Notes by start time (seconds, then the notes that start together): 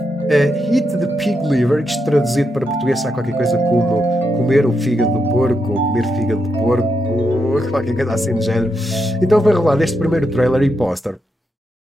Already playing: F3 C5 E5
0.00 D3 A3
0.06 D3 F3
0.10 A3
0.14 D3 F3
0.19 A3 A4 C5
0.23 F3
0.31 D3 G3 B3 B4 D5
0.39 D3 G3 B3 B4 D5
0.46 G3 B3 B4 D5
0.51 D3 B4 D5
0.55 G3 B3
0.59 D3 B3 B4 D5
0.67 D3 G3 B3 B4 D5
0.75 D3 G3 B3 B4 D5
0.83 D3 G3 B3 B4 D5
0.90 G3 B4 D5
0.95 D3 B3 B4 D5
1.01 D3 G3 B3
1.08 D3 G3 B3 B4 D5
1.17 D3 G3 B3
1.24 G3 B3 D5 F5
1.29 D3
1.34 D3 G3 B3 B4 E5
1.43 D3 G3 B3
1.50 D3 G3 B3
1.57 G3 B3
1.62 D3
1.66 G3 B3
1.70 D3
1.74 G3 B3
1.78 D3
1.88 D3 A3 C4 D5 F5
1.97 D3 A3 C4
2.05 D3 A3 C4
2.12 A3 C4 F5
2.16 D3 D5
2.21 A3 C4
2.26 D3 C4
2.31 A3
2.36 D3 A3 C4
2.46 D3 A3 C4
2.54 D3 A3 C4
2.63 D3 A3 C4 F5 A5
2.72 A3 C4
2.76 D3
2.80 A3 C4
2.86 D3 C4
2.91 D3 A3 E5 G5
2.97 A3 C4
3.05 D3 A3 C4
3.13 D3 C4
3.18 A3 C4
3.24 D3 A3
3.29 D3 C4 C5 E5
3.36 A3
3.43 F3 A3 C4 C5 F5
3.51 F3 A3 C4 C5 F5
3.59 F3 A3 C4 C5 F5
3.65 A3 C4 C5 F5
3.71 F3 C4 C5 F5
3.76 A3
3.80 F3 C4 C5 F5
3.84 A3 C5
3.89 F3 A3 C4 F5
3.96 F3 A3 C4 C5 F5
4.04 F3 C4 C5 F5
4.08 A3 F5
4.12 C4 C5
4.21 A#2 A3 D4 A#4 D5
4.29 A#2 A3 D4
4.37 A3 D4
4.41 A#2 D4
4.46 A3
4.50 A#2 A3 D4
4.58 A#2 D4
4.62 A3 D4
4.70 A#2 A3 D4
4.78 A#2 A3 D4
4.86 A3 D4
4.91 A#2
4.99 G2 B3 D4 D5 F#5
5.06 G2 B3 D4
5.13 B3 D4
5.19 G2 B3 D4
5.25 D4 D5 F#5
5.31 G2 B3
5.36 B3 D4
5.41 G2 D4
5.47 B3 D4
5.52 G2
5.56 B3 D4
5.62 G2 B3 D4
5.71 G2 B3 D4
5.76 D4 F#5 A5
5.80 G2 B3
5.87 B3 D4
5.93 G2 B3 D4
6.02 G2 B3 D4 D5 G5
6.09 G2 B3 D4
6.17 B3 D4
6.24 G2 B3 D4
6.32 G2 B3 D4
6.39 B3 D4
6.46 G2 B3 D4
6.54 G2 B3 C#4 C#5 E5
6.60 G2 B3 C#4
6.67 B3 C#4
6.73 G2 C#4
6.80 B3 C#4 C#5 E5
6.84 G2
6.90 G2 B3 C#4
6.97 B3 C#4
7.02 G2 C#4 A4 C#5
7.07 B3
7.12 G2 B3 C#4
7.19 G2 C#4 F#4 A4
7.24 B3
7.29 G2 B3 C#4 E4 G4
7.37 C#4
7.41 G2 B3
7.45 C#4
7.51 G2 B3 C#4
7.56 B3 C#4 G4 B4
7.61 G2
7.68 G2 B3 C#4
7.75 B3 C#4
7.81 G2 B3 C#4
7.90 G2 B3 C#4
7.99 G2 B3 C#4
8.09 A2 F#3 B3 A4 C#5
8.16 F#3 B3
8.21 A2
8.25 F#3 B3
8.32 A2 F#3 B3
8.36 A4 C#5
8.42 A2 F#3 B3
8.50 F#3 B3
8.55 A2 B3
8.60 F#3
8.66 A2 F#3 B3
8.75 A2 F#3 B3
8.83 A2 F#3 B3
8.91 B3 C#5 E5
8.95 A2 F#3
9.00 F#3 B3
9.07 A2 B3
9.12 F#3
9.17 A2 B3
9.22 F#3 B3
9.27 A2 F#3
9.32 B3 A4 C#5
9.38 A2 F#3
9.43 B3 F#4 A4
9.48 A2 F#3 B3
9.57 A2 F#3 B3 C#5
9.62 A4
9.73 E2 F#3 D4 G#4 B4
9.80 F#3 D4 G#4 B4
9.85 E2 D4 G#4 B4
9.90 F#3
9.94 E2 F#3 D4 G#4 B4
10.02 D4 G#4 B4
10.06 E2 F#3 D4 G#4
10.12 F#3 B4
10.17 E2 D4 G#4 B4
10.23 F#3 D4 G#4 B4
10.31 E2 F#3 D4 G#4 B4
10.39 F#3 D4 G#4 B4
10.44 E2 F#3
10.48 D4 G#4
10.55 E2 F#3 D4
10.63 F#3 D4
10.67 E2
10.71 F#3 D4
10.78 E2 F#3 D4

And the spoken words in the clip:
Eat the pig liver, isto traduzido para português será qualquer coisa como comer o fígado do porco, ou comer fígado de porco, qualquer coisa assim do género. Então foi revelado este primeiro trailer e póster.